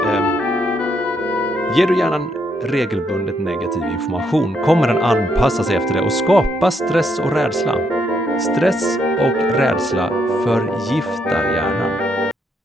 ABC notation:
X:1
M:3/4
L:1/8
Q:1/4=162
K:F
V:1 name="Flute"
a2 g2 =b2 | =b2 c'3 z | z2 c2 c2 | z2 f2 f2 |
f4 f2 | g4- g z | f f f f f f | f f f f f f |
[K:Gm] g g g g a a | b b b b b b | g g g g g g |]
V:2 name="Oboe"
A2 G2 =B2 | =B2 c3 z | z2 c2 c2 | z2 B2 B2 |
c4 f2 | c4- c z | c c c c c c | B B B B B B |
[K:Gm] B B B B d d | d d d d d d | E2 D2 B2 |]
V:3 name="Clarinet"
D2 =B,3 z | A,4- A, E | F G B A G2 | F E D2 z E |
F2 G A G F | E4 z E | F3 A G2 | F E D2 z F |
[K:Gm] G2 A B ^F G | ^F2 G2 z2 | G G G G G G |]
V:4 name="French horn"
F2 F2 F2 | F2 F2 E z | z2 A,2 A,2 | z2 B,2 B,2 |
A,4 A, B, | C4- C z | A, A, A, A, A, A, | B, B, B, B, B, B, |
[K:Gm] B, B, B, B, C C | B, B, B, B, B, B, | B, B, B, B, B, B, |]
V:5 name="Bassoon" clef=bass
D,,6 | C,,4 C,, z | F,,2 z4 | F,,2 z4 |
F,,4 D,,2 | C,,4- C,, z | F,, F,, F,, F,, F,, F,, | F,, F,, F,, F,, F,, F,, |
[K:Gm] E,, E,, E,, E,, D,, D,, | G,, G,, G,, G,, G,, G,, | G,,2 G,,2 G,,2 |]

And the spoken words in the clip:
Eh, ger du hjärnan regelbundet negativ information kommer den anpassa sig efter det och skapa stress och rädsla. Stress och rädsla förgiftar hjärnan.